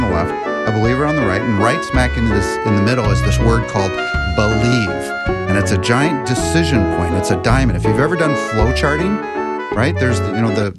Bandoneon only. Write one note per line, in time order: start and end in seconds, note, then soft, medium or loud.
0.10 0.30 A4 medium
0.29 0.42 G#4 medium
0.42 0.67 D5 medium
0.42 0.46 E5 medium
0.65 0.83 F#5 medium
0.84 0.99 C#5 loud
1.00 1.04 E5 medium
1.07 1.22 D5 medium
1.20 1.41 C#5 medium
1.41 1.58 B4 medium
1.59 1.88 C#5 loud
1.89 2.32 B4 medium
1.89 1.95 C#5 medium
2.31 2.69 A4 medium
2.67 2.88 C#5 medium
2.88 3.05 E5 medium
3.03 3.25 C#5 medium
3.23 3.41 D#5 loud
3.40 3.61 B4 medium
3.62 3.79 C#5 medium
3.78 3.99 D#5 medium
3.98 4.92 F5 loud
4.89 5.10 C#5 medium
5.09 5.27 F5 medium
5.25 5.45 C#5 medium
5.46 5.64 D5 medium
5.64 5.73 C#5 medium
5.84 6.02 B4 medium
6.01 6.20 A4 medium
6.24 6.40 F#4 medium
6.41 7.30 G#4 medium
8.15 8.26 C#5 medium
8.27 8.46 C#5 loud
8.48 8.63 E5 medium
8.65 8.84 D5 medium
8.84 9.00 B4 medium
9.00 9.20 A4 medium
9.21 9.37 G#4 medium
9.37 9.57 A4 medium
9.58 9.73 B4 medium
9.96 10.12 D5 loud
10.10 10.31 E5 medium
10.33 10.40 F#5 medium
10.49 10.58 E5 loud
10.60 10.63 E5 medium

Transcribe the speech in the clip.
the left, a believer on the right, and right smack into this in the middle is this word called believe. And it's a giant decision point. It's a diamond. If you've ever done flow charting, right? There's the, you know the